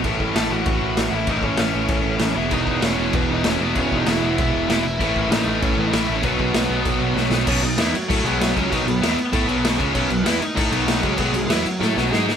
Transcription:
<<
  \new Staff \with { instrumentName = "Lead electric guitar" } { \time 4/4 \key a \lydian \tempo 4 = 194 r4 <a' a''>8 <fis' fis''>2 <e' e''>8 | <dis' dis''>8 <cis' cis''>2. <e' e''>8 | <dis' dis''>4 <cis' cis''>4 <b b'>8 <dis' dis''>8 <cis' cis''>8 <b b'>8 | <cis' cis''>8 <dis' dis''>8 <e' e''>4 <e' e''>4 <e' e''>8 <e' e''>8~ |
<e' e''>4 <dis' dis''>4 <cis' cis''>8 <b b'>16 <dis' dis''>16 <e' e''>8. <cis' cis''>16 | <b b'>2. r4 | \key b \major <cis' cis''>8 <dis' dis''>4 <fis fis'>8 <fis fis'>8 <gis gis'>8 <fis fis'>4 | <dis' dis''>8 <b b'>2. r8 |
<cis' cis''>8 <b b'>4 <dis' dis''>8 <dis' dis''>4 <dis' dis''>8 <fis fis'>8 | <gis gis'>4 <fis fis'>2~ <fis fis'>8 r8 | }
  \new Staff \with { instrumentName = "Distorted electric guitar" } { \time 4/4 \key a \lydian <a, e a cis' e'>2.~ <a, e a cis' e'>8 <a, e a cis' e'>8 | <a, e a cis' e'>2.~ <a, e a cis' e'>8 <e gis b e'>8~ | <e gis b e'>2. <e gis b e'>8 <e gis b e'>8~ | <e gis b e'>2. <e gis b e'>8 r8 |
<a, e a cis' e'>2.~ <a, e a cis' e'>8 <a, e a cis' e'>8 | <b, dis fis b dis'>2.~ <b, dis fis b dis'>8 <b, dis fis b dis'>8 | \key b \major <b, fis b>8 <b, fis>8 <e b e'>8 r8 <a e' a'>8 <b, fis b>4 <cis gis cis'>8 | <b, fis b>8 <b, fis>8 <e b e'>8 r8 <a e' a'>8 <b, fis b>4 <cis gis cis'>8 |
<b, fis b>8 <b, fis>8 <e b e'>8 r8 <a e' a'>8 <b, fis b>4 <cis gis cis'>8 | <b, fis b>8 <b, fis>8 <e b e'>8 r8 <a e' a'>8 <b, fis b>8 <gis dis' gis'>4 | }
  \new Staff \with { instrumentName = "Distorted electric guitar" } { \clef bass \time 4/4 \key a \lydian <a, e a>1 | <a, e a>2.~ <a, e a>8 <e, b, e>8~ | <e, b, e>2.~ <e, b, e>8 <e, b, e>8~ | <e, b, e>2.~ <e, b, e>8 r8 |
<a, e a>1 | <b, fis b>1 | \key b \major <b, fis b>8 <b, fis>8 <e b e'>8 r8 <a e' a'>8 <b, fis b>4 <cis gis cis'>8 | <b, fis b>8 <b, fis>8 <e b e'>8 r8 <a e' a'>8 <b, fis b>4 <cis gis cis'>8 |
<b, fis b>8 <b, fis>8 <e b e'>8 r8 <a e' a'>8 <b, fis b>4 <cis gis cis'>8 | <b, fis b>8 <b, fis>8 <e b e'>8 r8 <a e' a'>8 <b, fis b>8 <gis dis' gis'>4 | }
  \new Staff \with { instrumentName = "Distorted electric guitar" } { \clef bass \time 4/4 \key a \lydian r1 | r1 | <e, b, e>4. <e, b, e>4. <e, b, e>4 | <e, b, e>4. <e, b, e>4. <e, b, e>4 |
<a, e a>4. <a, e a>4. <a, e a>4 | <b, fis b>4. <b, fis b>4. <b, fis b>4 | \key b \major <b, fis b>8 <b, fis>8 <e b e'>8 r8 <a e' a'>8 <b, fis b>4 <cis gis cis'>8 | <b, fis b>8 <b, fis>8 <e b e'>8 r8 <a e' a'>8 <b, fis b>4 <cis gis cis'>8 |
<b, fis b>8 <b, fis>8 <e b e'>8 r8 <a e' a'>8 <b, fis b>4 <cis gis cis'>8 | <b, fis b>8 <b, fis>8 <e b e'>8 r8 <a e' a'>8 <b, fis b>8 <gis dis' gis'>4 | }
  \new Staff \with { instrumentName = "Picked electric bass" } { \clef bass \time 4/4 \key a \lydian a,,8 a,,8 a,,8 a,,8 a,,8 a,,8 a,,8 a,,8 | a,,8 a,,8 a,,8 a,,8 a,,8 a,,8 a,,8 e,,8 | e,,8 e,,8 e,,8 e,,8 e,,8 e,,8 e,,8 e,,8 | e,,8 e,,8 e,,8 e,,8 e,,8 e,,8 e,,8 e,,8 |
a,,8 a,,8 a,,8 a,,8 a,,8 a,,8 a,,8 a,,8 | b,,8 b,,8 b,,8 b,,8 b,,8 b,,8 b,,8 b,,8 | \key b \major b,,8 b,,8 e,8 r8 a,8 b,,4 cis,8 | b,,8 b,,8 e,8 r8 a,8 b,,4 cis,8 |
b,,8 b,,8 e,8 r8 a,8 b,,4 cis,8 | b,,8 b,,8 e,8 r8 a,8 b,,8 gis,4 | }
  \new DrumStaff \with { instrumentName = "Drums" } \drummode { \time 4/4 <cymc bd>8 bd8 <cymc sn>4 <cymc bd>4 <cymc sn>4 | <cymc bd>8 bd8 <cymc sn>4 <cymc bd>4 <cymc sn>4 | <cymc bd>8 bd8 <cymc sn>4 <cymc bd>4 <cymc sn>4 | <cymc bd>8 bd8 <cymc sn>4 <cymc bd>4 <cymc sn>4 |
<cymc bd>8 bd8 <cymc sn>4 <cymc bd>4 <cymc sn>4 | <cymc bd>8 bd8 <cymc sn>4 <cymc bd>4 sn8 sn8 | <cymc bd>8 cymc8 <cymc sn>8 cymc8 <cymc bd>8 cymc8 <cymc sn>8 <cymc bd>8 | <cymc bd>8 cymc8 <cymc sn>8 cymc8 <cymc bd>8 cymc8 <cymc sn>8 <cymc bd>8 |
<cymc bd>8 cymc8 <cymc sn>8 cymc8 <cymc bd>8 cymc8 <cymc sn>8 <cymc bd>8 | <cymc bd>8 cymc8 <cymc sn>8 cymc8 sn8 sn8 sn8 sn8 | }
>>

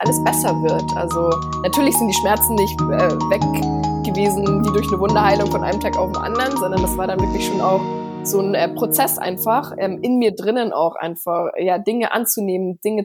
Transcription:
<<
  \new Staff \with { instrumentName = "Synth bell" } { \time 4/4 \key ees \minor \tempo 4 = 143 bes''8 aes''8 bes''4 bes''8 ees'''8 des'''8 des'''8 | bes''8 aes''8 bes''4 bes''8 ees'''8 des'''8 bes''8 | aes''8 ges''8 aes''4 aes''8 ees'''8 des'''8 des'''8 | bes''8 aes''8 bes''4 bes''8 ees'''8 d'''8 bes''8 |
bes''8 r8 bes''2 r4 | r1 | }
  \new Staff \with { instrumentName = "Analog synth pad" } { \time 4/4 \key ees \minor << { <ees bes ges'>1~ | <ees bes ges'>1 | <ees des' aes'>1 | <ees d' bes'>1 |
<ees ees' ges' bes'>1~ | <ees ees' ges' bes'>1 | } \\ { ees,1~ | ees,1~ | ees,1~ | ees,1 |
r1 | r1 | } >> }
  \new Staff \with { instrumentName = "Grand piano" } { \time 4/4 \key ees \minor <ees ges bes ees'>1~ | <ees ges bes ees'>2~ <ees ges bes ees'>8 <ees ges bes ees'>4. | <ees aes des' ees'>2~ <ees aes des' ees'>8 <ees aes des' ees'>4. | <ees, f bes d' f'>1 |
<ges bes ees' ges'>8 r8 <ges bes ees' ges'>2.~ | <ges bes ees' ges'>1 | }
  \new DrumStaff \with { instrumentName = "Drums" } \drummode { \time 4/4 hh8 hh8 hh8 hh16 hh16 hh8 hh8 hh16 hh16 hh8 | hh8 hh8 hh8 hh8 hh16 hh16 hh8 hh16 hh16 hh8 | hh8 hh8 hh8 hh16 hh16 hh8 hh8 hh16 hh16 hh8 | hh8 hh32 hh32 hh32 hh32 hh8 hh8 hh8 hh8 hh32 hh32 hh32 hh32 hh8 |
<bd sn>4 <cymc bd>4 r4 r4 | r4 r4 r4 r4 | }
>>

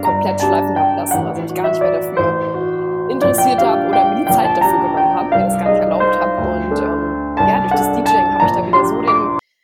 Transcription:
\new Staff \with { instrumentName = "Grand piano" } { \time 3/4 \key g \minor \tempo 4 = 172 << { bes''4 a''4 g''4 | fis''4. e''8 d''4 | c''2. | d''8 g''8 f''4 g''4 |
g''8 a''8 bes''4 g''4 | f''4 ees''4 c''4~ | c''2. | a''4 fis''4 a''4 |
bes''4 c'''4 d'''4 | } \\ { g,,4 <d' g'>2 | a,,4 fis'2 | a,,4 fis'2 | bes,,4 <d' g'>2 |
bes,,4 <d' g'>2 | c,4 <ees' aes'>2 | d,4 <d' a'>2 | c,4 <d' a'>2 |
bes,,4 <d' g'>2 | } >> }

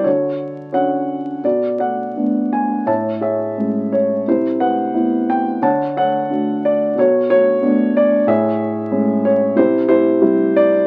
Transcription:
<<
  \new Staff \with { instrumentName = "Grand piano" } { \time 4/4 \key a \major \tempo 4 = 88 << { cis''4 fis''4 d''8 fis''4 gis''8 | a''8 e''4 cis''8 c''8 fis''4 g''8 | a''8 fis''4 d''8 cis''8 cis''4 d''8 | e''4. cis''8 c''8 c''4 d''8 | } \\ { <fis' a'>4 <a' cis''>4 <fis' a'>8 <a' d''>4. | <cis'' e''>8 <gis' cis''>4. <e' g'>8 b'4. | <cis'' fis''>8 <a' cis''>4. <fis' a'>8 <fis' a'>4. | <gis' cis''>2 <e' g'>8 <e' g'>4. | } >> }
  \new Staff \with { instrumentName = "Grand piano" } { \time 4/4 \key a \major d4 <cis' d' fis'>4 b,4 <a b d'>4 | a,4 <gis a cis'>4 c4 <b c' e'>4 | d4 <a d' fis'>4 b,4 <a b d'>4 | a,4 <gis a cis'>4 c4 <g c' e'>4 | }
>>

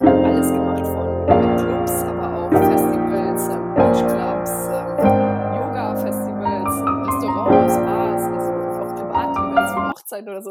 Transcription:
\new Staff \with { instrumentName = "Upright piano" } { \time 6/8 \key bes \mixolydian \tempo 4. = 48 << { r2. | r2. | r4. r16 bes''16 d'''16 ees'''16 c'''16 bes''16~ | bes''16 r4. r16 bes''16 d'''16 <f'' f'''>16 c'''16 | } \\ { <f,, f, ees' aes' c'' f''>4. <bes,, bes, d' aes' bes' f''>4. | <bes,, bes, ees' g' bes' ges'' g''>4. <bes,, bes, d' bes' c'' aes''>4. | <aes,, aes, d' bes' c'' g''>2. | <bes,, bes, d' aes' c'' g''>2. | } >> }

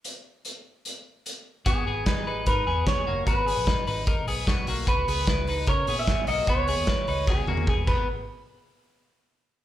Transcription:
<<
  \new Staff \with { instrumentName = "Clean electric guitar" } { \time 4/4 \key gis \minor \tempo 4 = 150 r1 | gis'2 b'4 cis''4 | b'4. r2 r8 | b'2 cis''8. e''8. dis''8 |
cis''2 gis'4. b'8 | r1 | }
  \new Staff \with { instrumentName = "Clean electric guitar" } { \time 4/4 \key gis \minor r1 | <b fis'>8 <b gis'>8 <dis' b'>8 <dis' b'>8 <dis' ais'>8 <b gis'>4 <ais fis'>8 | <b fis'>8 <b gis'>8 <dis' b'>8 <dis' b'>8 <dis' ais'>8 <b gis'>8 <b fis'>8 <ais fis'>8 | <b fis'>8 <b gis'>8 <e' b'>8 <dis' b'>8 <cis' ais'>8 <b gis'>4 <ais fis'>8 |
<b fis'>8 <b gis'>8 <e' b'>8 <dis' b'>8 <b gis'>8 <ais fis'>8 <b gis'>8 b8 | r1 | }
  \new Staff \with { instrumentName = "Fingered electric bass" } { \clef bass \time 4/4 \key gis \minor r1 | gis,,8 gis,,4. gis,8 e,8 dis,8 fis,,8 | gis,,8. ais,,8 r16 gis,,4 b,,4 b,,8 | cis,8 cis,4. cis8 ais,8 gis,8 b,,8 |
cis,8. dis,8. cis,4 e,4 gis,,8 | r1 | }
  \new DrumStaff \with { instrumentName = "Drums" } \drummode { \time 4/4 hh4 hh4 hh4 hh4 | <hh bd>4 <hh bd sn>4 <hh bd>4 <hh bd sn>4 | <hh bd>8 hho8 <hh bd sn>8 hho8 <hh bd>8 hho8 <hh bd sn>8 hho8 | <hh bd>8 hho8 <hh bd sn>8 hho8 <hh bd>8 hho8 <hh bd sn>8 hho8 |
<hh bd>8 hho8 <hh bd sn>8 hho8 <bd sn>8 tommh16 tommh16 <bd toml>8 <cymc bd>8 | r4 r4 r4 r4 | }
>>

